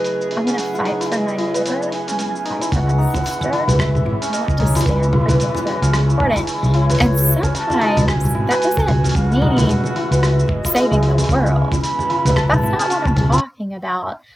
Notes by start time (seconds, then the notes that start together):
Already playing: C#3 F#3 A3 C#4 E4 G#4 B4 D#5
0.04 open hi-hat, shaker
0.21 shaker
0.31 E4 E5, open hi-hat
0.47 C#4, open hi-hat, shaker
0.58 B3 C#4 F#5, open hi-hat, shaker
0.74 E4, shaker
0.84 D#4, open hi-hat
1.00 E4, open hi-hat, shaker
1.12 D#5, open hi-hat, shaker
1.28 shaker
1.38 E4, open hi-hat
1.54 B4, open hi-hat, shaker
1.66 C#5, open hi-hat, shaker
1.82 shaker
1.92 E4 G#5, open hi-hat
2.07 C#4, open hi-hat, shaker
2.18 C#4, open hi-hat, shaker
2.34 E4, shaker
2.45 D#4, open hi-hat
2.61 E4, open hi-hat, shaker
2.72 C#2 C#3 E3 G#3 B3 C#4 F#5, kick, open hi-hat, shaker
2.87 E4, shaker
2.98 D#4
3.14 C#2 E4, kick, open hi-hat, muted conga, high conga, shaker
3.26 open hi-hat, shaker
3.41 muted conga, high conga, shaker
3.52 E4, open hi-hat
3.68 C#2 B4, open hi-hat, low conga, shaker
3.79 E5, kick, cross-stick, open hi-hat, shaker
3.95 low conga, shaker
4.05 G#1 E4, muted conga
4.21 C#4, open hi-hat, shaker
4.32 C#4 D#5, open hi-hat, shaker
4.48 C#2 E4, kick, shaker
4.58 D#4 C#5, open hi-hat, muted conga, low conga
4.75 E4, open hi-hat, high conga, shaker
4.81 open hi-hat
4.85 C#2 B4, kick, open hi-hat, shaker
5.03 shaker
5.13 E4, low conga
5.28 C#2 B4, open hi-hat, muted conga, high conga, low conga, shaker
5.40 open hi-hat, shaker
5.55 muted conga, high conga, shaker
5.66 E4, open hi-hat
5.82 C#2 C#4, open hi-hat, shaker
5.93 C#4, cross-stick, open hi-hat, shaker
6.09 E4, shaker
6.20 G#1 D#4, kick, high conga
6.36 E4, kick, open hi-hat, shaker
6.47 open hi-hat, shaker
6.63 C#2, shaker
6.74 E4 C#5, open hi-hat
6.90 B4, open hi-hat, high conga, shaker
6.95 open hi-hat
7.00 C#2 A3 F#4, kick, open hi-hat, shaker
7.17 shaker
7.27 E4
7.43 C#2 C#4, kick, open hi-hat, muted conga, high conga, shaker
7.54 C#4 B5, open hi-hat, shaker
7.59 A5
7.70 E4, muted conga, high conga, shaker
7.80 D#4, open hi-hat
7.97 C#2 E4, open hi-hat, low conga, shaker
8.08 G#5, kick, cross-stick, open hi-hat, shaker
8.24 low conga, shaker
8.34 G#1 E4, muted conga
8.50 B4, open hi-hat, shaker
8.62 open hi-hat, shaker
8.77 C#2, kick, shaker
8.88 E4, open hi-hat, muted conga, low conga
9.04 C#4, open hi-hat, high conga, shaker
9.09 open hi-hat
9.15 C#2 C#4 F#5, kick, open hi-hat, shaker
9.31 E4, shaker
9.42 D#4, low conga
9.57 C#2 E4, open hi-hat, muted conga, high conga, low conga, shaker
9.69 open hi-hat, low conga, shaker
9.84 muted conga, high conga, shaker
9.96 E4, open hi-hat
10.11 C#2 B4, open hi-hat, shaker
10.22 E5 F#5, cross-stick, open hi-hat, shaker
10.39 shaker
10.48 G#1 C#5 E5, kick, high conga
10.53 D#5
10.65 E4, kick, open hi-hat, shaker
10.76 G#3, open hi-hat, shaker
10.91 C#2 G#4, shaker
11.02 G#3 E5, open hi-hat
11.18 C#4, open hi-hat, high conga, shaker
11.24 open hi-hat
11.29 C#2 C#3 B3 C#4 E4, kick, open hi-hat, shaker
11.45 E4, shaker
11.56 C#4
11.72 C#2 E4, kick, open hi-hat, muted conga, high conga, shaker
11.83 B5, open hi-hat, shaker
11.99 muted conga, high conga, shaker
12.09 E4, open hi-hat
12.25 C#2 B4, open hi-hat, low conga, shaker
12.36 A5, kick, cross-stick, open hi-hat, shaker
12.45 B5
12.52 A5, low conga, shaker
12.63 G#1 E4, muted conga
12.79 C#4, open hi-hat, shaker
12.90 C#4, open hi-hat, shaker
13.05 C#2 E4, kick, shaker
13.16 C#4, open hi-hat, muted conga, low conga
13.32 E4, open hi-hat, high conga, shaker
13.38 open hi-hat